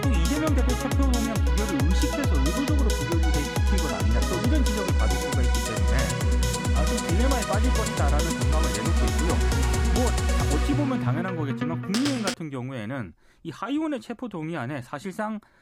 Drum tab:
HH |xxoxxxoxxxoxxxox|xxoxxxoxxxoxxxox|xxoxxxoxxxoxxxox|xxoxxxoxxxoxxxox|
SH |----------------|----------------|----------------|xx-xxx-xxx-xxx-x|
SD |----------------|----------------|----------------|----------------|
BD |o---o---o---o---|o---o---o---o---|o---o---o---o---|o---o---o---o---|

HH |xxoxxxoxxxoxxxox|xxoxxxoxxxoxxxox|----------------|
SH |xx-xxx-xxx-xxx-x|xx-xxx-xxx-xxx-x|----------------|
SD |----------------|----------------|------------oo-o|
BD |o---o---o---o---|o-o-o-o-o-o-o-o-|----------------|